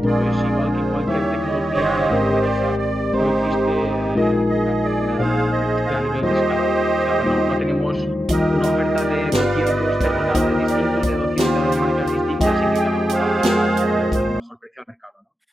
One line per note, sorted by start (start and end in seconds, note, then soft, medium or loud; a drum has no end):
0.00 1.03 A#1 medium
0.00 1.03 A#2 soft
0.00 1.05 G#3 soft
0.00 0.74 G#3 medium
0.00 1.05 A#3 medium
0.00 1.05 C4 medium
0.00 0.75 C4 medium
0.00 1.06 D4 medium
0.04 0.75 D4 medium
0.04 1.04 F4 medium
0.04 1.04 G#4 medium
0.04 0.75 A#4 medium
0.04 0.36 D5 medium
0.37 0.69 D5 medium
0.72 1.07 C5 medium
1.07 1.72 D#2 medium
1.07 2.06 D#3 soft
1.07 2.10 D#3 medium
1.07 1.78 G3 medium
1.07 2.10 G3 medium
1.07 2.10 C#4 medium
1.07 1.78 D#4 soft
1.07 1.79 E4 soft
1.07 1.75 G4 medium
1.07 2.09 G4 medium
1.07 1.14 C5 soft
1.07 2.07 C#5 medium
1.07 1.42 E5 medium
1.15 1.82 C#5 soft
1.41 1.73 D#5 medium
1.74 2.07 G1 medium
1.74 2.75 G4 medium
1.74 2.75 C5 medium
1.74 2.40 D#5 medium
2.10 3.09 G#1 medium
2.10 3.10 G#2 medium
2.10 2.81 G#3 medium
2.10 6.19 G#3 medium
2.10 4.15 A#3 medium
2.10 4.14 C4 soft
2.10 2.82 C4 medium
2.10 4.15 G4 medium
2.10 2.82 G4 soft
2.10 2.82 A#4 medium
2.42 2.77 D5 medium
2.78 3.14 D5 medium
3.13 3.78 G#1 medium
3.13 3.84 G#3 medium
3.13 3.84 C4 soft
3.13 4.14 D#4 soft
3.13 3.85 G4 soft
3.13 4.14 G4 medium
3.13 3.86 C5 medium
3.13 3.85 C5 medium
3.83 4.14 G#1 medium
4.15 5.16 A#1 medium
4.15 5.16 A#2 medium
4.15 4.87 G#3 medium
4.15 6.21 A#3 medium
4.15 4.87 D#4 medium
4.15 9.28 D#4 soft
4.15 5.19 F4 medium
4.15 4.88 F4 medium
4.15 5.17 G#4 medium
4.15 4.88 A#4 medium
4.15 4.32 D#5 medium
4.50 4.86 D#5 medium
4.84 5.20 D5 medium
5.19 5.85 A#1 medium
5.19 6.19 A#2 medium
5.19 5.90 A#3 soft
5.19 8.26 C4 medium
5.19 5.26 D4 soft
5.19 5.91 G#4 soft
5.19 6.20 G#4 medium
5.19 5.91 C5 medium
5.19 6.19 C5 medium
5.19 5.51 F5 medium
5.25 5.93 D#4 soft
5.53 5.89 D#5 medium
5.86 6.20 D2 medium
5.86 6.02 F5 medium
6.22 7.22 D#2 medium
6.22 7.22 D#3 soft
6.22 6.29 F#3 medium
6.22 9.28 G3 medium
6.22 6.94 D#4 medium
6.22 14.40 F4 medium
6.22 6.94 F4 medium
6.22 7.58 G4 medium
6.22 6.94 C5 medium
6.22 7.58 C5 medium
6.22 7.56 D#5 medium
6.29 6.97 G3 medium
7.25 7.91 D#2 medium
7.25 7.96 G3 medium
7.25 7.97 D#4 medium
7.25 7.97 F4 medium
7.25 7.97 C5 medium
7.95 8.27 D2 medium
8.29 9.28 D#2 medium
8.29 9.28 D#3 medium
8.29 8.35 F3 soft
8.29 9.00 D#4 medium
8.29 9.00 F4 medium
8.29 9.30 G4 medium
8.29 9.30 A#4 medium
8.29 9.01 D#5 medium
8.29 8.64 D#5 medium
8.29 kick medium
8.29 closed hi-hat medium
8.35 9.03 G3 medium
8.63 9.00 D#5 medium
8.63 closed hi-hat soft
8.97 9.33 D5 medium
8.97 closed hi-hat soft
9.31 9.97 G1 medium
9.31 10.31 G2 soft
9.31 10.35 G3 medium
9.31 9.38 A#3 soft
9.31 10.34 B3 medium
9.31 10.03 F4 soft
9.31 10.03 G4 soft
9.31 10.04 B4 medium
9.31 10.33 B4 medium
9.31 10.32 D5 medium
9.31 9.69 F5 medium
9.31 snare medium
9.31 closed hi-hat medium
9.38 10.06 B3 soft
9.66 9.99 D#5 medium
9.66 closed hi-hat soft
10.01 10.33 D2 medium
10.01 11.01 G4 medium
10.01 11.01 A#4 medium
10.01 10.67 D#5 medium
10.01 kick medium
10.01 closed hi-hat soft
10.34 11.34 D#2 medium
10.34 11.34 D#3 soft
10.34 11.06 A#3 medium
10.34 12.39 A#3 medium
10.34 11.06 D#4 medium
10.34 14.40 D#4 soft
10.34 11.06 F4 medium
10.34 11.06 C5 medium
10.34 kick medium
10.34 closed hi-hat medium
10.68 11.03 D5 medium
10.68 closed hi-hat soft
11.03 11.39 D5 medium
11.03 kick medium
11.03 closed hi-hat soft
11.37 12.02 D#2 medium
11.37 12.08 A#3 soft
11.37 12.09 D#4 soft
11.37 12.09 F4 soft
11.37 12.09 G4 medium
11.37 snare medium
11.37 closed hi-hat medium
11.41 12.39 F4 medium
11.41 12.39 G4 soft
11.41 12.13 C5 medium
11.72 closed hi-hat soft
12.06 12.38 D#2 medium
12.06 closed hi-hat soft
12.40 13.40 F2 medium
12.40 13.11 G#3 medium
12.40 14.40 G#3 medium
12.40 13.11 F4 medium
12.40 13.41 G4 medium
12.40 13.12 G#4 medium
12.40 13.12 D#5 medium
12.40 12.77 D#5 medium
12.40 13.12 G5 medium
12.40 kick medium
12.40 closed hi-hat medium
12.75 13.12 G5 medium
12.75 closed hi-hat soft
13.09 14.10 C5 medium
13.09 closed hi-hat medium
13.14 14.11 G#4 medium
13.14 13.82 F5 medium
13.43 14.08 F2 medium
13.43 14.15 G#3 medium
13.43 14.15 F4 soft
13.43 14.15 A#4 medium
13.43 14.15 G5 soft
13.43 snare loud
13.43 closed hi-hat medium
13.77 14.15 D#5 medium
13.77 closed hi-hat soft
14.12 14.40 G#1 medium
14.12 14.40 C5 medium
14.12 kick medium
14.12 closed hi-hat soft